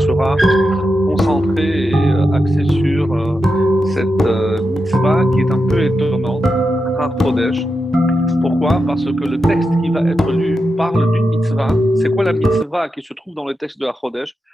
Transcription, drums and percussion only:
0.25 kendang slap
0.44 kendang low
1.19 kendang slap, kendang high, kendang low
1.57 kendang slap
2.69 kendang slap, kendang low
3.25 kendang slap
3.44 kendang low
3.82 kendang slap
4.20 kendang slap, kendang high, kendang low
4.57 kendang slap
4.76 kendang slap
4.95 kendang slap
5.14 kendang slap
5.33 kendang low
5.51 kendang slap
5.70 kendang slap, kendang low
6.27 kendang slap
6.45 kendang low
7.20 kendang slap, kendang high, kendang low
7.58 kendang slap
8.70 kendang slap, kendang low
9.26 kendang slap
9.44 kendang low
10.19 kendang slap, kendang high, kendang low
10.57 kendang slap
11.69 kendang slap, kendang low
12.26 kendang slap
12.45 kendang low

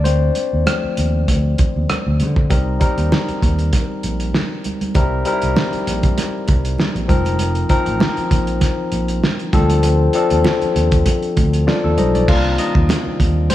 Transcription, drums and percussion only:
0.05 closed hi-hat, muted conga
0.35 closed hi-hat, muted conga
0.67 cross-stick, closed hi-hat, high conga
0.97 closed hi-hat
1.28 kick, cross-stick, closed hi-hat, muted conga
1.58 kick, closed hi-hat, low conga
1.89 cross-stick, closed hi-hat, high conga
2.20 closed hi-hat, high conga
2.36 kick
2.50 kick, closed hi-hat, muted conga
2.81 kick, closed hi-hat, muted conga
2.98 closed hi-hat
3.12 snare, high conga
3.28 closed hi-hat
3.42 kick, closed hi-hat, low conga
3.59 closed hi-hat
3.73 kick, snare, closed hi-hat, muted conga, low conga
4.03 closed hi-hat
4.20 closed hi-hat
4.34 snare, high conga
4.64 closed hi-hat, high conga
4.81 closed hi-hat, high conga
4.94 kick, closed hi-hat, muted conga
5.25 closed hi-hat
5.42 closed hi-hat
5.56 snare, high conga
5.73 closed hi-hat
5.87 closed hi-hat
6.03 kick, closed hi-hat
6.18 snare, closed hi-hat, muted conga
6.48 kick, closed hi-hat
6.65 closed hi-hat
6.78 snare, high conga
6.96 closed hi-hat
7.09 kick, closed hi-hat, high conga
7.25 closed hi-hat, high conga
7.39 closed hi-hat, muted conga
7.55 closed hi-hat
7.69 kick, closed hi-hat
7.86 closed hi-hat
8.00 snare, high conga
8.17 closed hi-hat
8.31 kick, closed hi-hat, low conga
8.47 closed hi-hat
8.61 kick, snare, closed hi-hat, muted conga, low conga
8.92 closed hi-hat
9.08 closed hi-hat
9.23 snare, high conga
9.39 closed hi-hat
9.53 kick, closed hi-hat, high conga
9.69 closed hi-hat, high conga
9.83 closed hi-hat, muted conga
10.13 closed hi-hat
10.30 closed hi-hat
10.44 snare, high conga
10.62 closed hi-hat
10.76 closed hi-hat
10.92 kick, closed hi-hat
11.06 kick, closed hi-hat, muted conga
11.23 closed hi-hat
11.37 kick, closed hi-hat, low conga
11.53 closed hi-hat
11.68 snare, high conga
11.98 closed hi-hat, high conga
12.15 closed hi-hat, high conga
12.28 kick, crash, muted conga
12.58 closed hi-hat, muted conga
12.75 kick
12.89 snare, closed hi-hat, high conga
13.20 kick, closed hi-hat, low conga
13.50 snare, closed hi-hat, muted conga, low conga

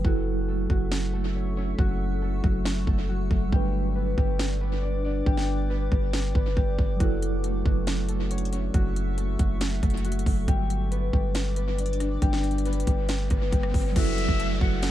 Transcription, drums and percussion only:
0.05 kick
0.70 kick
0.92 snare
1.79 kick
2.44 kick
2.65 snare
2.87 kick
3.31 kick
3.53 kick
4.18 kick
4.39 snare
5.26 kick
5.37 snare
5.92 kick
6.13 snare
6.35 kick
6.57 kick
6.79 kick
7.00 kick, closed hi-hat
7.22 closed hi-hat
7.44 closed hi-hat
7.66 kick
7.87 snare, closed hi-hat
8.09 closed hi-hat
8.31 closed hi-hat
8.38 closed hi-hat
8.45 closed hi-hat
8.53 closed hi-hat
8.74 kick, closed hi-hat
8.96 closed hi-hat
9.18 closed hi-hat
9.39 kick, closed hi-hat
9.61 snare, closed hi-hat
9.83 kick, closed hi-hat
9.90 closed hi-hat
9.97 closed hi-hat
10.05 closed hi-hat
10.12 closed hi-hat
10.19 closed hi-hat
10.26 kick, open hi-hat
10.48 kick, closed hi-hat
10.70 closed hi-hat
10.92 closed hi-hat
11.13 kick
11.35 snare, closed hi-hat
11.56 closed hi-hat
11.79 closed hi-hat
11.86 closed hi-hat
11.93 closed hi-hat
12.00 cross-stick, closed hi-hat
12.22 kick, closed hi-hat
12.33 snare
12.44 closed hi-hat
12.51 closed hi-hat
12.58 closed hi-hat
12.65 closed hi-hat
12.73 closed hi-hat
12.80 closed hi-hat
12.87 kick, closed hi-hat
13.09 snare, closed hi-hat
13.30 kick, cross-stick, closed hi-hat
13.52 kick, closed hi-hat
13.63 cross-stick
13.74 kick, open hi-hat
13.96 kick, closed hi-hat, crash
14.18 closed hi-hat
14.29 kick
14.40 closed hi-hat
14.61 kick
14.83 snare, closed hi-hat

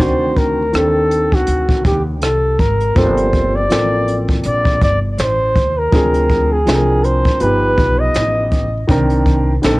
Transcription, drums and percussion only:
0.00 kick
0.37 kick, closed hi-hat
0.73 cross-stick, closed hi-hat
1.11 closed hi-hat
1.32 kick
1.47 closed hi-hat
1.69 kick
1.85 kick, closed hi-hat
2.22 cross-stick, closed hi-hat
2.59 kick, closed hi-hat
2.80 closed hi-hat
2.96 kick, closed hi-hat
3.17 closed hi-hat
3.33 kick, closed hi-hat
3.70 snare, closed hi-hat
4.08 closed hi-hat
4.28 kick, closed hi-hat
4.43 closed hi-hat
4.65 kick
4.81 kick, closed hi-hat
5.18 snare, closed hi-hat
5.56 kick, closed hi-hat
5.92 kick, closed hi-hat
6.14 closed hi-hat
6.30 kick, closed hi-hat
6.67 snare, closed hi-hat
7.04 closed hi-hat
7.25 kick, closed hi-hat
7.40 closed hi-hat
7.78 kick, closed hi-hat
8.14 snare, closed hi-hat
8.52 kick, closed hi-hat
8.89 kick, closed hi-hat
9.10 closed hi-hat
9.26 kick, closed hi-hat
9.63 snare, closed hi-hat

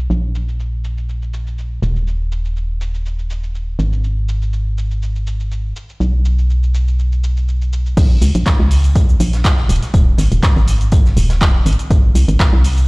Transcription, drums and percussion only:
0.11 shaker
0.35 shaker
0.48 shaker
0.60 shaker
0.84 shaker
0.98 shaker
1.09 shaker
1.22 shaker
1.34 shaker
1.47 shaker
1.58 shaker
1.83 shaker
1.96 shaker
2.07 shaker
2.32 shaker
2.45 shaker
2.56 shaker
2.81 shaker
2.94 shaker
3.06 shaker
3.19 shaker
3.30 shaker
3.43 shaker
3.55 shaker
3.79 shaker
3.93 shaker
4.04 shaker
4.29 shaker
4.42 shaker
4.53 shaker
4.78 shaker
4.91 shaker
5.02 shaker
5.16 shaker
5.27 shaker
5.40 shaker
5.52 shaker
5.76 shaker
5.89 shaker
6.01 shaker
6.25 shaker
6.39 shaker
6.50 shaker
6.63 shaker
6.75 shaker
6.88 shaker
6.99 shaker
7.12 shaker
7.24 shaker
7.37 shaker
7.48 shaker
7.62 shaker
7.73 shaker
7.86 shaker
7.97 kick, closed hi-hat, crash, shaker
8.21 closed hi-hat, open hi-hat, shaker
8.35 closed hi-hat, shaker
8.46 kick, snare, clap, closed hi-hat, shaker
8.71 open hi-hat, shaker
8.84 closed hi-hat, shaker
8.96 kick, closed hi-hat, shaker
9.09 shaker
9.20 closed hi-hat, open hi-hat, shaker
9.33 snare, closed hi-hat, shaker
9.44 kick, snare, clap, closed hi-hat, shaker
9.57 snare
9.69 closed hi-hat, open hi-hat, shaker
9.76 closed hi-hat
9.83 snare, closed hi-hat, shaker
9.94 kick, closed hi-hat, shaker
10.18 snare, closed hi-hat, open hi-hat, shaker
10.32 closed hi-hat, shaker
10.43 kick, snare, clap, closed hi-hat, shaker
10.56 closed hi-hat
10.68 closed hi-hat, open hi-hat, shaker
10.81 closed hi-hat, shaker
10.92 kick, closed hi-hat, shaker
11.06 snare, shaker
11.16 closed hi-hat, open hi-hat, shaker
11.30 snare, closed hi-hat, shaker
11.41 kick, snare, clap, closed hi-hat, shaker
11.66 closed hi-hat, open hi-hat, shaker
11.73 closed hi-hat
11.79 closed hi-hat, shaker
11.91 kick, closed hi-hat, shaker
12.15 closed hi-hat, open hi-hat, shaker
12.29 closed hi-hat, shaker
12.40 kick, snare, clap, closed hi-hat, shaker
12.64 open hi-hat, shaker
12.78 closed hi-hat, shaker

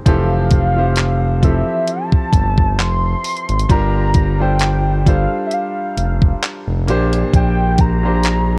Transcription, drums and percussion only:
0.06 kick, closed hi-hat
0.51 kick, closed hi-hat
0.96 clap, closed hi-hat
1.43 kick, closed hi-hat
1.88 closed hi-hat
2.12 kick
2.33 kick, closed hi-hat
2.58 kick
2.79 clap, closed hi-hat
3.24 closed hi-hat, open hi-hat
3.37 closed hi-hat
3.49 closed hi-hat
3.59 closed hi-hat
3.70 kick, closed hi-hat
4.14 kick, closed hi-hat
4.59 clap, closed hi-hat
5.06 kick, closed hi-hat
5.51 closed hi-hat
5.98 closed hi-hat
6.22 kick
6.43 clap, closed hi-hat
6.88 closed hi-hat
7.13 closed hi-hat
7.33 kick, closed hi-hat
7.78 kick, closed hi-hat
8.23 clap, closed hi-hat

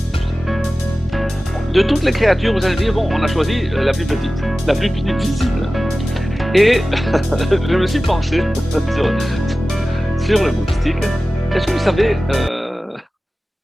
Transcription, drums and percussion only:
0.14 kick, cross-stick, closed hi-hat
0.64 closed hi-hat
0.79 closed hi-hat
1.29 closed hi-hat
1.45 closed hi-hat
1.95 closed hi-hat
2.12 closed hi-hat
2.61 closed hi-hat
2.77 kick, cross-stick, closed hi-hat
3.27 closed hi-hat
3.43 closed hi-hat
3.93 closed hi-hat
4.08 closed hi-hat
4.58 closed hi-hat
4.75 closed hi-hat
5.24 closed hi-hat
5.41 kick, cross-stick, closed hi-hat
5.90 closed hi-hat
6.07 closed hi-hat
6.57 closed hi-hat
6.73 closed hi-hat
7.23 closed hi-hat
7.38 closed hi-hat
7.88 closed hi-hat
8.04 kick, cross-stick, closed hi-hat
8.55 closed hi-hat
8.71 closed hi-hat
9.20 closed hi-hat
9.69 closed hi-hat
10.36 closed hi-hat
10.68 kick, cross-stick
11.02 closed hi-hat
11.67 closed hi-hat
12.33 closed hi-hat

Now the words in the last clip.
De toutes les créatures, vous allez dire, bon, on a choisi euh, la plus petite, la plus petite visible. Et je me suis penché sur, sur le moustique. Est-ce que vous savez euh,